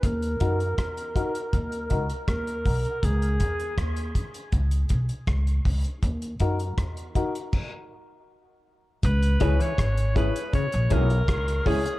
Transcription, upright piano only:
\new Staff \with { instrumentName = "Upright piano" } { \time 4/4 \key cis \dorian \tempo 4 = 80 r8 <dis' fis' ais'>16 r8. <dis' fis' ais'>16 r8. <dis' fis' ais'>16 r8. <dis' fis' ais'>16 r16 | r8 <cis' e' gis'>16 r8. <cis' e' gis'>16 r8. <cis' e' gis'>16 r8 <e' gis'>16 <cis' e' gis'>16 r16 | r8 <dis' fis' ais'>16 r8. <dis' fis' ais'>16 r2 r16 | r8 <e' gis' cis''>16 r8. <e' gis' cis''>16 r8. <e' gis' cis''>16 <gis' cis''>16 r8 <e' gis' cis''>16 <gis' cis''>16 | }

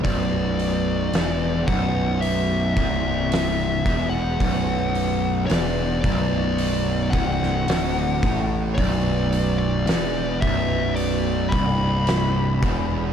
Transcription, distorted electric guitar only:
\new Staff \with { instrumentName = "Distorted electric guitar" } { \clef bass \time 4/4 \key b \minor \tempo 4 = 55 b,,4 e,8 b,,4 c,4 e,8 | b,,4 e,8 b,,4 c,8 d,8 a,8 | b,,4 e,8 b,,4 c,4 e,8 | }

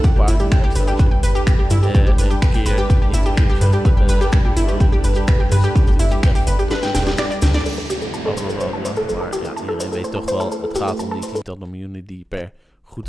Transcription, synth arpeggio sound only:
\new Staff \with { instrumentName = "Synth arpeggio sound" } { \time 4/4 \key a \minor \tempo 4 = 126 g'16 g'16 e'16 g'16 g''16 g'16 b'16 g'16 b'16 g''16 b'16 g'16 g'16 g'16 e'16 g'16 | g''16 g'16 b'16 g'16 b'16 g''16 b'16 g'16 g'16 g'16 e'16 g'16 g''16 g'16 b'16 g'16 | b'16 g''16 b'16 g'16 g'16 g'16 e'16 g'16 g''16 g'16 b'16 g'16 b'16 g''16 b'16 g'16 | g'16 g'16 e'16 g'16 g''16 g'16 b'16 g'16 b'16 g''16 g''16 g'16 d''16 d''16 g'16 d''16 |
a'16 a'16 g'16 a'16 a''16 a'16 c''16 a'16 c''16 a''16 c''16 a'16 a'16 a'16 g'16 a'16 | a''16 a'16 c''16 a'16 c''16 a''16 c''16 a'16 a'16 a'16 g'16 a'16 a''16 a'16 c''16 a'16 | }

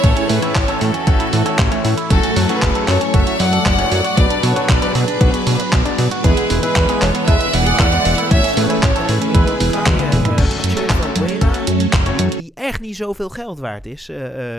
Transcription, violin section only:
\new Staff \with { instrumentName = "Violin section" } { \time 4/4 \key fis \minor \tempo 4 = 116 <a' cis''>8 <gis' b'>8 <a' cis''>8 <fis' a'>2 r8 | <fis' a'>8. <gis' b'>8. <a' cis''>8 <cis'' e''>8 <d'' fis''>4. | <b' d''>8 <a' cis''>8 <b' d''>8 <gis' b'>2 r8 | <e' gis'>8. <gis' b'>8. <a' cis''>8 <b' e''>8 <d'' fis''>4. |
<cis'' e''>8 <gis' b'>8 <a' cis''>8 <gis' b'>2 r8 | r1 | }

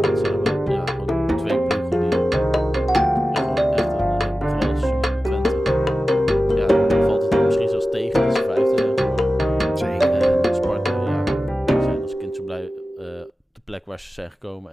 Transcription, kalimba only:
\new Staff \with { instrumentName = "Kalimba" } { \time 4/4 \key c \minor \tempo 4 = 144 g'2.~ g'8 r8 | r8 aes'8 bes'8 c''8 \tuplet 3/2 { ees''4~ ees''16 fis''16 } g''4 | e''8 d''8 f''4 r2 | r8 g'8 bes'8 c''4 bes'4 bes'8 |
<g' bes' des''>8 <g' bes' des''>8 r8 <g' bes' des''>8 r4. <bes' c'' e''>8 | r8 g'4 c''8 bes'2 | d''8 c''4 b'2 r8 | g'8 r2. r8 | }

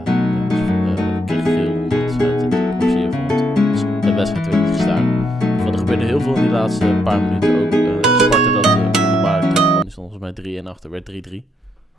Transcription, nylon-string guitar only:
\new Staff \with { instrumentName = "Nylon-string guitar" } { \time 4/4 \key e \major \tempo 4 = 98 << { <fis a dis'>8. <fis a dis'>8. <fis a dis'>16 r16 <b dis' gis'>16 <b dis' gis'>8. <b dis' gis'>16 r16 <b dis' gis'>8 | <b e' a'>16 r16 <b e' a'>8 r16 <b e' a'>8 <gis cis' e'>8. <gis cis' e'>8 r16 <gis cis' e'>8 <fis a dis'>16~ | <fis a dis'>8 r16 <fis a dis'>8. <fis a dis'>8 r16 <fis a dis'>8. <fis a dis'>16 r16 <fis a dis'>8 | <b dis' gis'>8 <b dis' gis'>8. <b dis' gis'>8. <fis cis' e'>8 <fis cis' e'>8 r16 <fis cis' e'>8. | } \\ { b,4 fis,4 e4 b,4 | fis4 cis4 a,4 e4 | b,4 fis,4 b,4 fis,4 | e4 b,4 a,4 e4 | } >> }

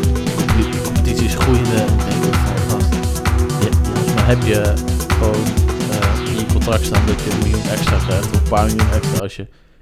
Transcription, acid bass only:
\new Staff \with { instrumentName = "Acid bass" } { \clef bass \time 4/4 \key e \minor \tempo 4 = 130 e,16 e16 d16 e16 b,8 e,16 a,16 g16 e16 r16 e16 g,16 e,16 d16 a,16 | e,16 e16 d16 e16 b,8 e,16 a,16 g16 e16 r16 e16 g,16 e,16 d16 a,16 | e,16 e16 d16 e16 b,8 e,16 a,16 g16 e16 r16 e16 g,16 e,16 d16 a,16 | e,16 e16 d16 e16 b,8 e,16 a,16 g16 e16 r16 e16 g,16 e,16 d16 a,16 |
e,16 e16 d16 e16 b,8 e,16 a,16 g16 e16 r16 e16 g,16 e,16 d16 a,16 | }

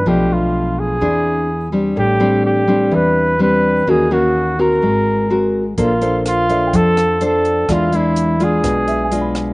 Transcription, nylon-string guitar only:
\new Staff \with { instrumentName = "Nylon-string guitar" } { \time 4/4 \key e \phrygian \tempo 4 = 126 << { <f a d'>2 <bis d' gis'>4 r8 <g bis d'>8~ | <g bis d'>8 <g c' d'>4 <g c' d'>4. <g c' d'>4 | <bes des' ges'>8 <bes des' ges'>4 <c' ges' bes'>4. <c' ges' bes'>8 r8 | <d' a' c''>8 <d' a' c''>4 <d' a' c''>4. <d' a' c''>4 |
<gis d' f'>8 <gis d'>4 <gis d' f'>4. <gis d' f'>4 | } \\ { b,2 e2 | a,2 e2 | ees2 aes2 | bes2 f2 |
e2 b,2 | } >> }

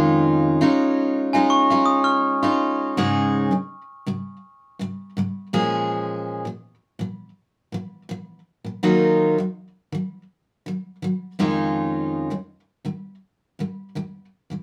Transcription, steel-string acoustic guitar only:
\new Staff \with { instrumentName = "Steel-string acoustic guitar" } { \clef bass \time 4/4 \key des \major \tempo 4 = 82 <f, ees aes des' ees' f'>8. <aes des' ees' f'>4 <aes des' ees' f'>8 <aes des' ees' f'>4 <aes des' ees' f'>8. | <aes, des aes des' ees' aes'>8. <aes, des aes>8 r16 <aes, des aes>8 r8 <aes, des aes>8 <aes, des aes>8 <bes, f aes des' aes'>8~ | <bes, f aes des' aes'>8. <bes, f>8 r16 <bes, f>8 r8 <bes, f>8 <bes, f>8 r16 <bes, f>16 | <ees ges bes ees' f'>8. <ees ges>8 r16 <ees ges>8 r8 <ees ges>8 <ees ges>8 <f, ees aes des' ees' f'>8~ |
<f, ees aes des' ees' f'>8. <f, ees aes>8 r16 <f, ees aes>8 r8 <f, ees aes>8 <f, ees aes>8 r16 <f, ees aes>16 | }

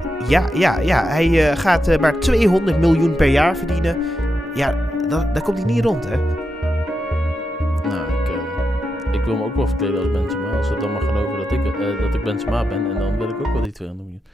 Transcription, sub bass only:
\new Staff \with { instrumentName = "Sub bass" } { \clef bass \time 4/4 \key des \mixolydian \tempo 4 = 123 r8 b,,8 r8 b,,8 r8 b,,8 r8 b,,8 | r8 des,8 r8 des,8 r8 des,8 r8 des,8 | r8 bes,,8 r8 bes,,8 r8 bes,,8 r8 bes,8 | r8 ees,8 r8 ees,8 r8 ees,8 r8 ees,8 |
r8 b,,8 r8 b,,8 r8 b,,8 r8 b,,8 | r8 des,8 r8 des,8 r8 des,8 r8 des,8 | r8 bes,,8 r8 bes,,8 r8 aes,,8 r8 bes,,8 | }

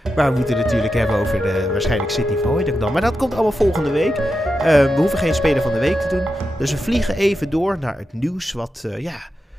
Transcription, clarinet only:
\new Staff \with { instrumentName = "Clarinet" } { \time 12/8 \key des \major \tempo 4. = 141 r8 bes'8 aes'8 ees''8 des''8 ees''8 des''4 des''8 bes'4 aes'8 | aes'1 r2 | r8 bes'8 aes'8 ees''8 des''8 ees''8 f''8 ees''8 des''4. ees''8 | des''1~ des''4 r4 |
r1. | }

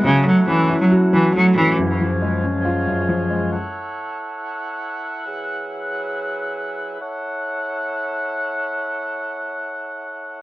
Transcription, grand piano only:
\new Staff \with { instrumentName = "Grand piano" } { \clef bass \time 4/4 \key fis \minor \tempo 4 = 138 fis8 a8 cis'8 e'8 fis'8 fis8 a8 cis'8 | fis,8 eis8 gis8 cis'8 eis'8 fis,8 eis8 gis8 | r1 | r1 |
r1 | r1 | }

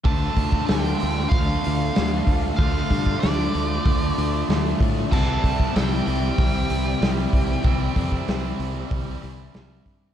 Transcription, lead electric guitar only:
\new Staff \with { instrumentName = "Lead electric guitar" } { \time 4/4 \key d \minor \tempo 4 = 95 a''4 g''4 f''2 | f''4 d''2 r4 | a''4 g''8 g''2~ g''8~ | g''2. r4 | }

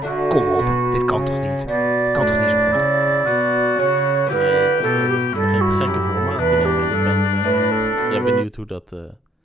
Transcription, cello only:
\new Staff \with { instrumentName = "Cello" } { \clef bass \time 4/4 \key d \major \tempo 4 = 57 d8 b,8 cis8 b,8 a,8 cis8 b,8 cis8 | d8 b,8 g,8 fis,8 e,8 g,8 a,8 b,8 | }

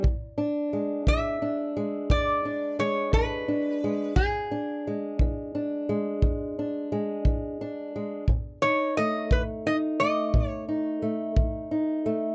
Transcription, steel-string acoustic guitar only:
\new Staff \with { instrumentName = "Steel-string acoustic guitar" } { \clef bass \time 12/8 \key e \mixolydian \tempo 4. = 58 << { r8 d'8 gis4 d'8 gis4 d'8 gis4 d'8 gis8 | r8 d'8 gis4 d'8 gis4 d'8 gis4 d'8 gis8 | r8 dis'8 a4 dis'8 a4 dis'8 a4 dis'8 a8 | } \\ { e,4 r8 e4 r8 e,4 r8 e4 r8 | e,4 r8 e4 r8 e,4 r8 e4 r8 | b,4 r8 dis4 r8 b,4 r8 dis4 r8 | } >> }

